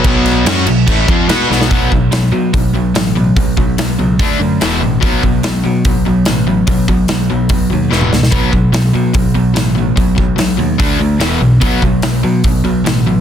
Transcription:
<<
  \new Staff \with { instrumentName = "Overdriven electric guitar" } { \clef bass \time 4/4 \key e \major \tempo 4 = 145 <b, fis b>4 <fis cis' fis'>8 <b, fis>8 <a, e a>8 <eis c' eis'>8 <b fis' b'>8 <b, fis b>8 | r1 | r1 | r1 |
r1 | r1 | r1 | r1 | }
  \new Staff \with { instrumentName = "Overdriven electric guitar" } { \clef bass \time 4/4 \key e \major <b, fis b>4 <fis cis' fis'>8 <b, fis>8 <a, e a>8 <eis c' eis'>8 <b fis' b'>8 <b, fis b>8 | <b, fis b>8 <b, fis>8 <b, fis>8 <b, fis>8 <b, fis>8 <b, fis>8 <b, fis>8 <b, fis>8 | <b, fis>8 <b, fis>8 <b, fis>8 <b, fis>8 <d a d'>8 <d a>8 <e, b, e>8 <e, b,>8 | <b, fis b>8 <b, fis>8 <b, fis>8 <b, fis>8 <b, fis>8 <b, fis>8 <b, fis>8 <b, fis>8 |
<b, fis>8 <b, fis>8 <b, fis>8 <b, fis>8 <b, fis>8 <b, fis>8 <e, b, e>8 <e, b,>8 | <b, fis b>8 <b, fis>8 <b, fis>8 <b, fis>8 <b, fis>8 <b, fis>8 <b, fis>8 <b, fis>8 | <b, fis>8 <b, fis>8 <b, fis>8 <b, fis>8 <d a d'>8 <d a>8 <e, b, e>8 <e, b,>8 | <b, fis b>8 <b, fis>8 <b, fis>8 <b, fis>8 <b, fis>8 <b, fis>8 <b, fis>8 <b, fis>8 | }
  \new Staff \with { instrumentName = "Overdriven electric guitar" } { \clef bass \time 4/4 \key e \major <b, fis b>4 <fis cis' fis'>8 <b, fis>8 <a, e a>8 <eis c' eis'>8 <b fis' b'>8 <b, fis b>8 | <b, fis b>8 <b, fis>8 <b, fis>8 <b, fis>8 <b, fis>8 <b, fis>8 <b, fis>8 <b, fis>8 | <b, fis>8 <b, fis>8 <b, fis>8 <b, fis>8 <d a d'>8 <d a>8 <e, b, e>8 <e, b,>8 | <b, fis b>8 <b, fis>8 <b, fis>8 <b, fis>8 <b, fis>8 <b, fis>8 <b, fis>8 <b, fis>8 |
<b, fis>8 <b, fis>8 <b, fis>8 <b, fis>8 <b, fis>8 <b, fis>8 <e, b, e>8 <e, b,>8 | <b, fis b>8 <b, fis>8 <b, fis>8 <b, fis>8 <b, fis>8 <b, fis>8 <b, fis>8 <b, fis>8 | <b, fis>8 <b, fis>8 <b, fis>8 <b, fis>8 <d a d'>8 <d a>8 <e, b, e>8 <e, b,>8 | <b, fis b>8 <b, fis>8 <b, fis>8 <b, fis>8 <b, fis>8 <b, fis>8 <b, fis>8 <b, fis>8 | }
  \new Staff \with { instrumentName = "Picked electric bass" } { \clef bass \time 4/4 \key e \major b,,4 fis,8 b,,8 a,,8 eis,8 b,8 b,,8 | b,,8 b,,8 b,,8 b,8 b,,8 b,,8 a,,4 | b,,8 b,,8 b,,8 cis,8 d,8 fis,8 e,,8 a,,8 | b,,8 b,,8 b,,8 b,8 b,,8 b,,8 a,,4 |
b,,8 b,,8 b,,8 b,,8 b,,8 dis,8 e,,8 cis,8 | b,,8 b,,8 b,,8 b,8 b,,8 b,,8 a,,4 | b,,8 b,,8 b,,8 dis,8 r8 d,8 e,,8 b,,8 | b,,8 b,,8 b,,8 b,8 b,,8 b,,8 a,,4 | }
  \new DrumStaff \with { instrumentName = "Drums" } \drummode { \time 4/4 <cymc bd>8 <cymc sn>8 <cymc sn>8 cymc8 <cymc bd>8 <cymc bd>8 <cymc sn>8 sn16 sn16 | <hho bd>8 bd8 <hho sn>4 <hho bd>4 <hho sn>4 | <hho bd>8 bd8 <hho sn>4 <hho bd>4 <hho sn>4 | <hho bd>8 bd8 <hho sn>4 <hho bd>4 <hho sn>4 |
<hho bd>8 bd8 <hho sn>4 <hho bd>4 sn16 toml16 sn16 sn16 | <hho bd>8 bd8 <hho sn>4 <hho bd>4 <hho sn>4 | <hho bd>8 bd8 <hho sn>4 <hho bd>4 <hho sn>4 | <hho bd>8 bd8 <hho sn>4 <hho bd>4 <hho sn>4 | }
>>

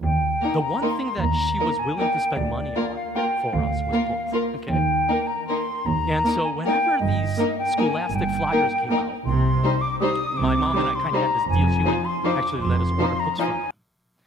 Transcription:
<<
  \new Staff \with { instrumentName = "Flute" } { \time 3/4 \key ees \major \tempo 4 = 157 g''4. bes''8 c'''4 | bes''4. aes''8 g''4 | d''4. f''8 g''4 | f''2. |
g''4. bes''8 c'''4 | bes''4. aes''8 g''4 | ees''4. g''8 aes''4 | g''2~ g''8 r8 |
c'''4. d'''8 ees'''4 | d'''4. c'''8 bes''4 | aes''4. c'''8 d'''4 | c'''4. bes''8 aes''4 | }
  \new Staff \with { instrumentName = "Violin section" } { \time 3/4 \key ees \major r4 bes'4 bes'4 | r4 bes'4 bes'4 | r4 bes'4 bes'4 | r4 bes'4 bes'4 |
r4 bes'4 bes'4 | r4 bes'4 bes'4 | r4 bes'4 bes'4 | r4 bes'4 bes'4 |
r4 c''4 c''4 | r4 c''4 c''4 | r4 c''4 c''4 | r4 c''4 c''4 | }
  \new Staff \with { instrumentName = "Violin section" } { \time 3/4 \key ees \major r4 ees'4 ees'4 | r4 ees'4 ees'4 | r4 f'4 f'4 | r4 f'4 f'4 |
r4 ees'4 ees'4 | r4 ees'4 ees'4 | r4 ees'4 ees'4 | r4 ees'4 ees'4 |
r4 ees'4 ees'4 | r4 ees'4 ees'4 | r4 ees'4 ees'4 | r4 ees'4 ees'4 | }
  \new Staff \with { instrumentName = "Viola section" } { \time 3/4 \key ees \major r4 bes4 bes4 | r4 bes4 bes4 | r4 bes4 bes4 | r4 bes4 bes4 |
r4 bes4 bes4 | r4 bes4 bes4 | r4 bes4 bes4 | r4 bes4 bes4 |
r4 g4 g4 | r4 g4 g4 | r4 f4 f4 | r4 f4 f4 | }
  \new Staff \with { instrumentName = "Cello section" } { \clef bass \time 3/4 \key ees \major ees,4 r2 | ees,4 r2 | d,4 r2 | d,4 r2 |
ees,4 r2 | ees,4 r2 | g,4 r2 | g,4 r2 |
c4 r2 | c4 r2 | f,4 r2 | f,4 r2 | }
  \new Staff \with { instrumentName = "Double bass section" } { \clef bass \time 3/4 \key ees \major ees,4 r2 | ees,4 r2 | d,4 r2 | d,4 r2 |
ees,4 r2 | ees,4 r2 | g,,4 r2 | g,,4 r2 |
c,4 r2 | c,4 r2 | f,,4 r2 | f,,4 r2 | }
>>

